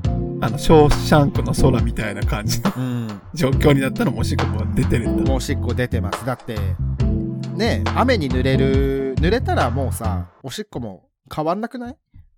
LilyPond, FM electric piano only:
\new Staff \with { instrumentName = "FM electric piano" } { \clef bass \time 4/4 \key f \major \tempo 4 = 69 <des f bes c' f'>4.~ <des f bes c' f'>16 <des f bes c' f'>16 r2 | <c f g a e'>4.~ <c f g a e'>16 <c f g a e'>16 r2 | <c f g a e'>4.~ <c f g a e'>16 <c f g a e'>16 r2 | }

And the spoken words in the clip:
あの、ショーシャンクの空みたいな感じのうん。状況になったらもうおしっこも出てるんだ。もうおしっこ出てます。だって、ね雨に濡れる、濡れたらもうさ、おしっこも変わんなくない？